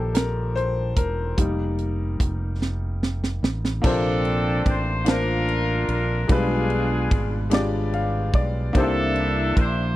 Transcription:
0.00 0.93 A#1 medium
0.00 0.10 D#3 medium
0.00 0.11 F3 medium
0.00 0.11 A#3 soft
0.00 0.11 D4 medium
0.00 1.40 G4 loud
0.00 0.16 A4 medium
0.00 0.14 A#4 medium
0.00 0.55 C5 medium
0.14 0.57 A#4 medium
0.14 snare loud
0.14 closed hi-hat medium
0.55 0.98 C5 medium
0.55 closed hi-hat soft
0.96 1.35 E1 medium
0.96 1.75 A#4 medium
0.96 kick medium
0.96 closed hi-hat medium
1.37 2.16 F1 medium
1.37 3.79 G3 medium
1.37 3.80 A#3 soft
1.37 3.80 D#4 medium
1.37 kick loud
1.37 closed hi-hat medium
1.78 closed hi-hat soft
2.20 3.39 F1 medium
2.20 kick medium
2.20 closed hi-hat medium
2.62 snare medium
3.03 snare medium
3.24 snare medium
3.43 3.81 A1 medium
3.43 snare medium
3.65 snare medium
3.82 4.62 A#1 medium
3.82 5.03 C3 medium
3.82 4.67 A#3 medium
3.82 5.03 C4 medium
3.82 4.67 D4 medium
3.82 4.68 F4 medium
3.82 4.68 A4 medium
3.82 kick loud
3.82 crash medium
3.86 5.04 D4 medium
3.86 4.63 A4 loud
3.86 4.69 C5 medium
4.25 ride soft
4.66 5.85 A1 medium
4.66 5.08 C5 loud
4.66 kick medium
4.66 ride soft
5.04 5.90 A#3 medium
5.04 5.90 D4 medium
5.04 5.91 F4 medium
5.04 5.91 A5 medium
5.04 snare loud
5.04 ride medium
5.09 6.27 D4 medium
5.09 6.27 F4 medium
5.09 5.89 A#4 loud
5.09 5.92 C5 medium
5.49 ride soft
5.88 6.26 A#1 medium
5.88 6.28 A#4 medium
5.88 ride soft
6.27 7.07 B1 medium
6.27 7.48 B2 medium
6.27 7.14 G3 medium
6.27 7.12 G#3 medium
6.27 7.13 D4 medium
6.27 7.49 D4 medium
6.27 7.13 F4 medium
6.27 7.53 G#4 medium
6.27 kick loud
6.27 ride medium
6.31 7.49 F4 medium
6.31 7.14 B4 loud
6.70 ride soft
7.11 8.30 G#1 medium
7.11 kick medium
7.11 ride medium
7.50 8.35 G#3 medium
7.50 8.35 D4 medium
7.50 8.36 F4 medium
7.50 8.36 G4 medium
7.50 snare loud
7.50 ride medium
7.54 8.33 D5 medium
7.93 8.31 F5 medium
7.93 ride soft
8.33 8.71 B1 medium
8.33 8.72 D5 medium
8.33 kick medium
8.33 ride soft
8.73 9.53 C2 loud
8.73 9.94 C3 medium
8.73 9.58 A#3 loud
8.73 9.58 D4 medium
8.73 8.81 D#4 medium
8.73 9.59 G4 medium
8.73 9.60 C5 loud
8.73 kick loud
8.73 ride medium
8.77 9.95 D4 medium
8.77 9.95 E4 medium
8.77 9.54 A4 loud
8.82 9.62 E4 medium
9.16 ride soft
9.57 9.96 A#1 loud
9.57 9.96 C5 loud
9.57 kick medium
9.57 ride soft

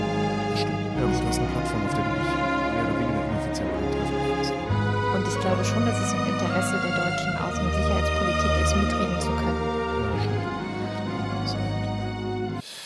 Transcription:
0.00 0.95 G#1 medium
0.00 0.95 G#2 medium
0.00 1.92 G#2 medium
0.00 0.49 D#3 medium
0.00 0.26 F#3 medium
0.00 1.71 F#3 medium
0.00 1.64 B3 medium
0.00 0.95 D#4 medium
0.00 4.65 D#4 medium
0.00 0.68 F4 medium
0.00 0.96 G#4 medium
0.00 0.96 F5 medium
0.00 0.68 G#5 medium
0.00 0.97 G#5 medium
0.27 0.72 F#3 medium
0.50 1.42 D#3 medium
0.73 1.18 F#3 medium
0.95 1.86 B1 medium
0.95 1.86 B2 medium
0.95 1.43 D#4 medium
0.95 2.11 D#4 medium
0.95 1.42 F#4 medium
0.95 1.89 D#5 medium
0.95 1.41 F#5 medium
0.95 1.44 F#5 medium
1.19 1.92 F#3 soft
1.41 1.92 D#3 soft
1.41 3.30 C#4 medium
1.41 3.28 F4 loud
1.41 3.28 F5 medium
1.41 3.30 F5 medium
1.65 1.92 B3 medium
1.88 4.65 C#2 medium
1.88 4.65 C#3 medium
1.88 4.73 C#3 medium
1.88 4.64 F3 medium
1.88 3.73 C#5 medium
2.12 4.45 D#4 medium
2.35 2.80 F3 soft
2.58 3.04 C#4 soft
2.82 3.28 F3 medium
3.05 3.51 C#4 soft
3.28 4.23 F3 medium
3.28 3.77 B3 medium
3.28 3.76 D#4 medium
3.28 3.76 D#5 medium
3.28 3.79 D#5 medium
3.53 3.99 C#4 medium
3.76 4.67 F4 medium
3.76 4.72 F4 medium
3.76 4.69 G#4 loud
3.76 4.69 F5 medium
3.76 4.68 G#5 medium
3.76 4.72 G#5 medium
4.00 4.72 C#4 soft
4.24 4.73 F3 medium
4.46 6.47 D#4 medium
4.68 7.34 G#1 medium
4.68 7.35 G#2 medium
4.68 7.42 G#2 medium
4.68 6.00 G#2 medium
4.68 7.34 F#3 medium
4.68 7.34 B3 medium
4.68 5.34 G#4 medium
4.68 5.34 B4 loud
4.68 7.35 F#5 medium
4.68 5.35 B5 medium
4.68 5.36 B5 medium
4.92 7.15 B3 medium
5.14 5.57 D#3 medium
5.36 5.80 F#3 soft
5.36 5.59 A#4 medium
5.36 5.58 C#5 loud
5.36 5.58 C#6 medium
5.36 5.61 C#6 medium
5.58 6.02 D#3 soft
5.58 6.50 B4 medium
5.58 6.47 D#5 medium
5.58 6.49 D#6 medium
5.58 6.51 D#6 medium
5.81 6.24 F#3 soft
6.03 6.92 D#3 soft
6.26 6.70 F#3 medium
6.48 10.38 D#4 medium
6.48 7.12 C#5 medium
6.48 7.39 F5 loud
6.48 7.39 F6 loud
6.48 7.12 F6 medium
6.71 7.42 F#3 soft
6.94 7.37 D#3 medium
7.16 7.42 B3 soft
7.38 10.12 D#2 medium
7.38 10.16 D#3 medium
7.38 9.96 F3 medium
7.38 9.96 A#3 medium
7.38 9.23 A#4 medium
7.38 9.21 D#5 loud
7.38 10.10 F5 medium
7.38 9.24 D#6 medium
7.38 9.22 D#6 medium
7.61 9.88 G4 medium
7.84 8.29 F3 soft
8.07 8.52 A#3 soft
8.30 8.75 F3 medium
8.76 9.66 F3 soft
8.99 9.43 A#3 medium
9.21 10.16 F4 medium
9.21 10.12 G4 medium
9.21 10.11 A#4 medium
9.21 10.12 A#5 medium
9.21 10.16 A#5 medium
9.44 10.16 A#3 soft
9.67 10.16 F3 soft
9.89 10.16 G4 soft
10.12 12.61 G#1 medium
10.12 12.61 G#2 medium
10.12 11.49 G#2 medium
10.12 11.97 F#3 medium
10.12 11.97 B3 medium
10.12 10.37 D#4 medium
10.12 10.36 G#4 medium
10.12 12.61 F#5 medium
10.12 10.35 G#5 medium
10.12 10.38 G#5 medium
10.35 12.61 B3 medium
10.35 10.60 C#4 medium
10.35 10.59 F4 medium
10.35 10.59 F5 medium
10.35 10.62 F5 medium
10.58 11.04 D#3 soft
10.58 10.83 D#4 medium
10.58 10.82 F#4 medium
10.58 10.82 F#5 medium
10.58 10.85 F#5 medium
10.81 11.27 F#3 soft
10.81 11.07 B3 medium
10.81 11.06 D#4 medium
10.81 11.04 D#5 medium
10.81 11.06 D#5 medium
11.05 11.51 D#3 soft
11.05 11.31 C#4 medium
11.05 11.30 F4 medium
11.05 11.28 F5 medium
11.05 11.32 F5 medium
11.28 11.74 F#3 soft
11.28 11.55 A#3 medium
11.28 11.52 C#5 medium
11.28 11.55 C#5 medium
11.32 11.54 C#4 medium
11.52 12.47 D#3 soft
11.52 12.01 B3 medium
11.52 12.01 D#4 medium
11.52 12.00 D#5 medium
11.52 12.03 D#5 medium
11.75 12.23 F#3 soft
11.99 12.61 F#3 medium
11.99 12.61 B3 medium
11.99 12.48 D#4 medium
11.99 12.49 F#4 medium
11.99 12.61 G#4 soft
11.99 12.48 F#5 medium
11.99 12.50 F#5 medium
12.24 12.61 F#3 soft
12.48 12.61 D#3 soft
12.48 12.61 C#4 medium
12.48 12.61 F4 medium
12.48 12.61 F5 medium

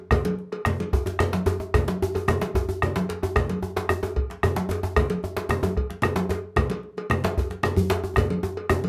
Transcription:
0.11 bombo rim medium
0.11 bombo low loud
0.11 cowbell medium
0.11 low conga medium
0.11 djembe bass medium
0.25 cowbell medium
0.25 djembe slap medium
0.25 high conga medium
0.38 djembe slap soft
0.52 bombo rim soft
0.52 cowbell soft
0.52 high conga soft
0.65 bombo rim medium
0.65 djembe slap medium
0.65 djembe tone medium
0.65 high conga soft
0.65 djembe bass medium
0.65 low conga medium
0.80 cowbell soft
0.80 high conga medium
0.93 bombo rim soft
0.93 bombo low medium
0.93 cowbell soft
0.93 djembe tone medium
1.06 bombo rim soft
1.06 djembe slap medium
1.06 djembe tone medium
1.06 high conga soft
1.19 bombo rim medium
1.19 cowbell medium
1.19 djembe tone medium
1.19 djembe bass medium
1.19 low conga medium
1.33 djembe slap medium
1.33 djembe slap soft
1.33 high conga medium
1.46 cowbell soft
1.46 djembe slap medium
1.46 djembe tone medium
1.46 djembe tone loud
1.60 djembe tone medium
1.74 bombo rim medium
1.74 bombo low medium
1.74 cowbell medium
1.74 djembe tone medium
1.74 djembe bass medium
1.74 low conga medium
1.88 bombo rim soft
1.88 djembe slap medium
1.88 high conga soft
2.02 djembe tone loud
2.14 bombo rim soft
2.14 cowbell soft
2.14 high conga soft
2.14 djembe tone medium
2.28 bombo rim medium
2.28 djembe slap medium
2.28 high conga soft
2.28 djembe tone medium
2.28 low conga medium
2.28 djembe bass medium
2.41 bombo rim soft
2.41 cowbell soft
2.41 djembe slap medium
2.41 high conga soft
2.54 bombo low medium
2.54 cowbell soft
2.54 djembe tone loud
2.69 djembe tone medium
2.82 bombo rim loud
2.82 cowbell soft
2.82 djembe slap soft
2.82 djembe tone medium
2.82 djembe bass medium
2.82 low conga medium
2.96 djembe slap medium
2.96 high conga medium
3.09 cowbell soft
3.09 djembe slap medium
3.23 bombo rim soft
3.23 djembe tone loud
3.36 bombo rim medium
3.36 bombo low medium
3.36 cowbell medium
3.36 djembe bass medium
3.36 low conga medium
3.49 cowbell medium
3.49 djembe slap medium
3.49 high conga medium
3.63 djembe slap soft
3.63 djembe tone medium
3.76 bombo rim soft
3.76 cowbell soft
3.76 djembe slap medium
3.76 high conga soft
3.89 bombo rim medium
3.89 djembe slap medium
3.89 djembe tone medium
3.89 high conga soft
3.89 djembe tone medium
3.89 djembe bass medium
4.03 cowbell soft
4.03 djembe tone loud
4.16 bombo rim soft
4.16 bombo low medium
4.16 cowbell soft
4.30 bombo rim soft
4.30 djembe slap medium
4.30 high conga soft
4.43 bombo rim medium
4.43 cowbell soft
4.43 djembe tone medium
4.43 djembe bass medium
4.43 low conga medium
4.56 djembe slap medium
4.56 high conga medium
4.59 djembe slap soft
4.69 djembe slap medium
4.69 djembe tone medium
4.71 cowbell soft
4.71 djembe tone medium
4.83 djembe tone medium
4.96 bombo rim medium
4.96 bombo low medium
4.96 cowbell medium
4.96 djembe bass medium
4.96 low conga medium
5.10 cowbell medium
5.10 djembe slap medium
5.10 high conga soft
5.23 djembe slap soft
5.23 djembe tone medium
5.37 bombo rim soft
5.37 cowbell soft
5.37 djembe slap medium
5.37 high conga soft
5.49 bombo rim medium
5.49 djembe slap medium
5.49 djembe tone medium
5.49 high conga soft
5.49 djembe bass medium
5.49 low conga medium
5.63 cowbell soft
5.63 djembe tone loud
5.63 high conga medium
5.77 bombo rim soft
5.77 bombo low medium
5.77 cowbell soft
5.90 bombo rim soft
5.90 djembe slap medium
5.90 high conga soft
6.02 bombo rim medium
6.02 cowbell medium
6.02 djembe tone medium
6.02 low conga medium
6.02 djembe bass medium
6.16 djembe slap medium
6.16 high conga medium
6.29 cowbell medium
6.29 djembe slap medium
6.29 djembe tone medium
6.56 bombo rim medium
6.56 bombo low medium
6.56 cowbell medium
6.56 djembe bass medium
6.56 low conga medium
6.70 cowbell medium
6.70 djembe slap medium
6.70 high conga medium
6.83 djembe slap soft
6.97 bombo rim soft
6.97 cowbell medium
6.97 high conga soft
7.10 bombo rim loud
7.10 djembe slap medium
7.10 high conga soft
7.10 djembe tone medium
7.10 low conga medium
7.10 djembe bass medium
7.24 cowbell soft
7.24 djembe slap loud
7.24 high conga medium
7.37 bombo rim soft
7.37 bombo low medium
7.37 cowbell soft
7.37 djembe tone medium
7.50 bombo rim soft
7.50 djembe slap medium
7.50 high conga soft
7.63 bombo rim medium
7.63 cowbell soft
7.63 djembe tone medium
7.63 low conga medium
7.63 djembe bass medium
7.76 high conga medium
7.76 djembe bass medium
7.90 cowbell soft
7.90 djembe slap loud
7.90 djembe slap medium
7.90 djembe tone medium
8.04 djembe tone medium
8.16 bombo rim medium
8.16 bombo low medium
8.16 cowbell medium
8.16 djembe slap soft
8.16 djembe tone medium
8.16 low conga medium
8.16 djembe bass medium
8.30 cowbell soft
8.30 high conga medium
8.43 bombo rim soft
8.43 high conga soft
8.43 djembe tone medium
8.57 bombo rim soft
8.57 cowbell soft
8.70 bombo rim medium
8.70 djembe slap medium
8.70 djembe tone loud
8.70 djembe tone medium
8.70 low conga medium
8.70 djembe bass medium
8.84 cowbell soft
8.84 high conga medium

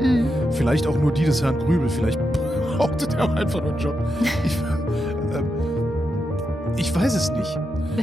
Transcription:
0.00 8.02 D#2 medium
0.00 8.02 D3 medium
0.00 8.02 D#3 medium
0.00 8.02 A#3 medium
0.00 8.02 F4 medium
0.00 0.17 A#4 loud
0.00 8.02 G5 medium
0.05 0.14 G2 medium
0.16 0.24 D5 medium
0.23 0.28 D#2 loud
0.23 0.60 C5 loud
0.41 0.54 A#2 loud
0.59 0.72 D#2 medium
0.59 1.29 A#4 loud
0.77 0.86 G#2 medium
0.95 1.03 G2 medium
1.13 1.18 D#2 medium
1.30 1.43 A#2 medium
1.30 2.03 A#4 loud
1.48 1.61 D#2 medium
1.66 1.75 G#2 medium
1.84 1.93 G2 medium
2.02 2.07 D#2 loud
2.02 2.74 C5 loud
2.20 2.33 A#2 loud
2.37 2.50 D#2 medium
2.55 2.64 G#2 medium
2.73 2.82 G2 medium
2.73 3.10 D5 loud
2.91 2.96 D#2 loud
3.08 3.22 A#2 loud
3.08 3.37 D#5 loud
3.26 3.40 D#2 medium
3.37 3.46 D#5 medium
3.44 3.53 G#2 medium
3.44 4.15 D5 loud
3.62 3.71 G2 medium
3.80 3.85 D#2 loud
3.98 4.11 A#2 loud
4.16 4.29 D#2 medium
4.16 4.89 D5 loud
4.34 4.42 G#2 medium
4.52 4.60 G2 medium
4.69 4.75 D#2 loud
4.87 5.00 A#2 loud
4.87 5.60 G#4 medium
5.05 5.18 D#2 medium
5.23 5.32 G#2 medium
5.41 5.50 G2 medium
5.58 5.64 D#2 loud
5.58 6.32 A#4 loud
5.76 5.90 A#2 loud
5.94 6.08 D#2 medium
6.12 6.21 G#2 medium
6.30 6.39 G2 medium
6.30 7.01 D5 loud
6.48 6.53 D#2 loud
6.66 6.79 A#2 loud
6.84 6.97 D#2 medium
7.01 7.11 G#2 medium
7.01 8.02 D#5 loud
7.20 7.28 G2 medium
7.38 7.43 G3 medium
7.55 7.64 D#3 loud
7.73 7.86 D#2 loud
7.91 7.96 G#2 medium

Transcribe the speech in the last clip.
Mhm. Vielleicht auch nur die des Herrn Grübel, vielleicht brauchte der auch einfach nur einen Job. Ich, ähm, ich weiß es nicht.